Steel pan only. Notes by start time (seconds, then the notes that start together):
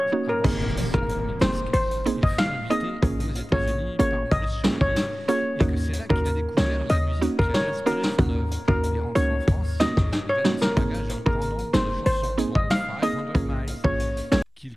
0.29 A#4
0.94 A#4
1.41 C5
1.73 C5
2.23 D#5
2.38 F5
2.70 D#5
3.52 C#5
4.00 C#5
4.32 D#5
4.81 C#5
5.29 C#5
6.10 A#4
6.58 C#5
6.90 D#5
7.39 A#4
7.54 C#5
7.86 A#4
8.68 A#4
9.15 C#5
9.80 D#5
10.29 C#5
10.62 A#4
11.26 A#4
11.74 C5
12.06 C5
12.55 D#5
12.71 F5
13.03 D#5
13.84 C#5
14.32 C#5